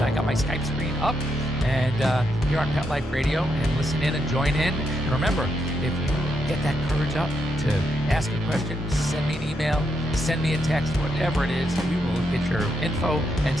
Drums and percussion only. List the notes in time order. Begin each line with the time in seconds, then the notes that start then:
0.19 floor tom
0.39 kick, ride
0.80 ride
1.20 ride
1.61 kick, ride
2.02 snare, ride
2.42 kick, ride
2.83 ride
3.23 kick, ride
3.64 kick, ride
4.04 ride
4.45 kick, ride
4.86 ride
5.27 kick, snare, ride
5.68 ride
6.08 kick, ride
6.48 ride
6.89 kick, ride
7.30 ride
7.70 ride
8.11 kick, ride
8.52 snare, ride
8.92 kick, ride
9.33 ride
9.73 kick, ride
10.14 kick, ride
10.55 ride
10.94 kick, ride
11.35 kick, ride
11.75 snare, ride
12.16 ride
12.59 snare
12.97 mid tom
13.17 floor tom
13.37 kick, ride, crash